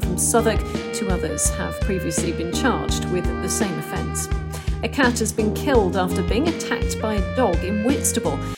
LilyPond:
<<
  \new Staff \with { instrumentName = "Alto saxophone" } { \time 4/4 \key ees \major \tempo 4 = 84 r8 aes'8 bes'8. d''8. c''8 bes'8 g'8 | g'2.~ g'8 r8 | r8 aes'8 bes'8. d''8. c''8 bes'8 aes'8 | }
  \new Staff \with { instrumentName = "Synth keys" } { \time 4/4 \key ees \major <ees bes d' g'>8 <ees bes d' g''>4. r4. <bes d' ees' g'>8 | <ees bes d' g'>8 <ees bes d' f'>4. r4. <ees bes d' g'>8 | <f c' ees' aes'>8 <f c' ees' aes'>4. r4. <f c' ees' aes'>8 | }
  \new Staff \with { instrumentName = "Fingered electric bass" } { \clef bass \time 4/4 \key ees \major ees,8 ees,8. r16 ees,8 ees,8 ees,8 ees,8 d,8 | ees,8 ees,8. r16 ees,8 ees,8 ees,8 ees,8 ees,8 | f,8 f,8. r16 f,8 f,8 f,8 f,8 aes,,8 | }
  \new DrumStaff \with { instrumentName = "Drums" } \drummode { \time 4/4 <hh bd>8 hh16 bd16 <hh sn>8 <hh bd>8 <hh bd>8 <hh bd>8 <hh sn>8 hh8 | <hh bd>16 hh16 <hh bd>8 <hh sn>8 hh8 <hh bd>8 <hh bd>8 <hh sn>8 hh8 | <hh bd>16 hh16 hh16 bd16 <hh sn>8 <hh bd>8 <hh bd>8 <hh bd>8 <hh sn>8 hh8 | }
>>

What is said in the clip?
from Southwark. Two others have previously been charged with the same offence. A cat has been killed after being attacked by a dog in Whitstable.